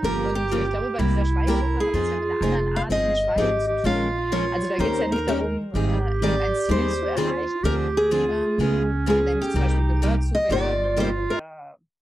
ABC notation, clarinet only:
X:1
M:4/4
L:1/8
Q:"Swing" 1/4=126
K:Cm
V:1 name="Clarinet"
G4 =E4 | F4- F z G G | F4 E3 z | G6 F2 |
G2 F2 _D4 | E3 z F4 |]